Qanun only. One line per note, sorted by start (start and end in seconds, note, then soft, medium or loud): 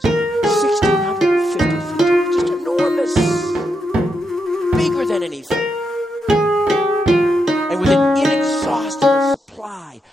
0.00 0.33 C5 medium
0.05 1.18 A#4 medium
0.44 0.89 G#4 medium
0.83 2.10 G4 medium
1.21 1.99 F4 medium
1.59 2.78 D#4 medium
1.99 3.16 F4 medium
2.79 4.23 D#4 medium
3.17 5.58 F4 medium
5.51 6.65 A#4 medium
6.30 6.76 G#4 medium
6.70 7.97 G4 medium
7.08 8.42 F4 medium
7.47 8.24 D#4 medium
7.86 9.01 C#4 medium
8.25 9.34 D#4 medium
9.02 9.34 C#4 medium